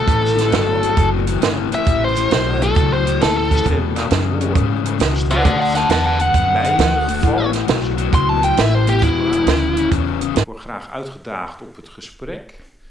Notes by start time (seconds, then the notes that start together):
Already playing: A4
0.07 A1 A2 E3, kick, closed hi-hat
0.37 A2 E3, snare, closed hi-hat
0.51 G1 A2 F#3, snare, closed hi-hat
0.81 A2 F#3, closed hi-hat
0.96 F#1 A2 F#3, kick, closed hi-hat
1.27 A2 F#3, closed hi-hat
1.41 G1 A2 E3, snare, closed hi-hat
1.72 A2 E3 E5, muted upright bass stroke, closed hi-hat
1.87 A1 A2 E3, kick, closed hi-hat
2.04 C5
2.16 A2 E3, closed hi-hat
2.31 B1 A2 F#3 C5, snare, closed hi-hat
2.61 A2 F#3 A4, closed hi-hat
2.76 C#2 A2 F#3, kick, closed hi-hat
2.93 C5
3.05 A2 F#3, closed hi-hat
3.20 D2 A2 E3 A4, snare, closed hi-hat
3.37 A4
3.50 A2 E3, kick, closed hi-hat
3.65 E2 B2, kick, closed hi-hat
3.95 E2 B2, snare, closed hi-hat
4.10 E2 F#2 C#3, snare, closed hi-hat
4.40 E2 C#3, closed hi-hat
4.55 E2 G#2 C#3, kick, closed hi-hat
4.84 E2 C#3, closed hi-hat
5.00 C#2 E2 B2, snare, closed hi-hat
5.30 E2 B2 D5 F#5, closed hi-hat
5.45 D2 D3 A3 D5 F#5, kick, closed hi-hat
5.60 D5 F#5
5.75 D3 A3 F#5 A5, snare, closed hi-hat
5.89 E2 D3 B3 F#5 A5, snare, closed hi-hat
6.06 F#5 A5
6.20 D3 B3 F#5, closed hi-hat
6.34 F#2 D3 B3, kick, closed hi-hat
6.63 D3 B3, closed hi-hat
6.78 D2 D3 A3, snare, closed hi-hat
7.08 D3 A3, closed hi-hat
7.22 A1 A2 E3, kick, closed hi-hat
7.52 A2 E3, snare, closed hi-hat
7.67 B1 A2 F#3, snare, closed hi-hat
7.97 A2 F#3, closed hi-hat
8.12 C#2 A2 F#3 C6, kick, closed hi-hat
8.29 A5
8.41 A2 F#3 G5, closed hi-hat
8.57 A1 A2 E3, snare, closed hi-hat
8.61 E5
8.75 C5
8.87 A2 E3 G4, closed hi-hat
9.02 E2 B2 E4, kick, closed hi-hat
9.32 E2 B2, closed hi-hat
9.46 D2 E2 C#3, snare, closed hi-hat
9.77 E2 C#3, closed hi-hat
9.91 E2 C#3, kick, closed hi-hat
10.21 E2 C#3, closed hi-hat
10.36 E2 G#2 B2, snare, closed hi-hat